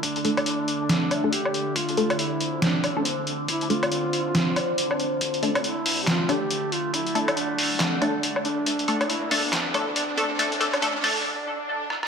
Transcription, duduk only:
X:1
M:4/4
L:1/16
Q:"Swing 16ths" 1/4=139
K:Dm
V:1 name="Duduk"
D12 G4 | F4 E4 D4- D3/2 z2 z/2 | E2 F12 z2 | z4 E3- E/2 G/2 F2 G4 F2 |
E4 D8 z2 D2- | D4 E2 D2 D8- | D12 z4 |]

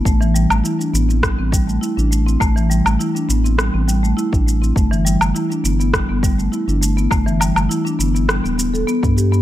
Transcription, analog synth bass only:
X:1
M:4/4
L:1/16
Q:1/4=102
K:Am
V:1 name="Analog synth bass" clef=bass
A,,,3 A,,, z2 A,,,3 A,,,3 z A,,,3 | A,,,3 A,,, z2 A,,,3 A,,,3 z A,,,3 | G,,,3 G,,, z2 G,,,3 G,,,3 z G,,,3 | G,,,3 G,,, z2 G,,,3 D,,,3 z G,,3 |]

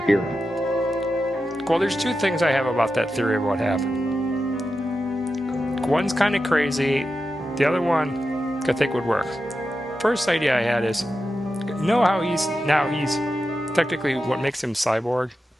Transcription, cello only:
X:1
M:4/4
L:1/8
Q:1/4=67
K:Gphr
V:1 name="Cello"
=E3 _D =D3 C | C2 =B,4- B, D | C3 B,4 A, | G,2 E2 D2 z E |]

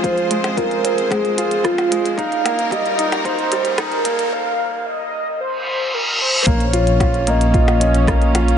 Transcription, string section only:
X:1
M:4/4
L:1/8
Q:1/4=112
K:Bbdor
V:1 name="String section"
[F,,F,CAc]8 | [G,,G,B,EB]8 | z8 | [F,B,D]8 |]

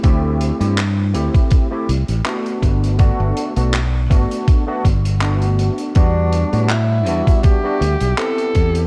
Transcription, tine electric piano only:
X:1
M:4/4
L:1/16
Q:"Swing 16ths" 1/4=81
K:G
V:1 name="Tine electric piano"
[A,CEG]3 [A,CEG] z2 [A,CEG]3 [A,CEG] z2 [A,B,DF]4 | [A,B,DF]3 [A,B,DF] z2 [A,B,DF]3 [A,B,DF] z2 [A,B,DF]4 | [G,B,DF]3 [G,B,DF] z2 [G,B,DF]3 [G,B,DF] z2 [B,CEG]4 |]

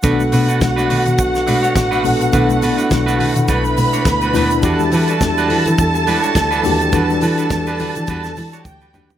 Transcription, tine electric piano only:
X:1
M:4/4
L:1/8
Q:"Swing 16ths" 1/4=104
K:Bm
V:1 name="Tine electric piano"
[B,,B,DA]2 z4 z [B,,B,DA] | [B,,B,DA]2 z4 z [B,,B,DE] | [E,DFG]2 z4 z [E,DFG] | [E,DFA]2 z4 z [E,DFG] |]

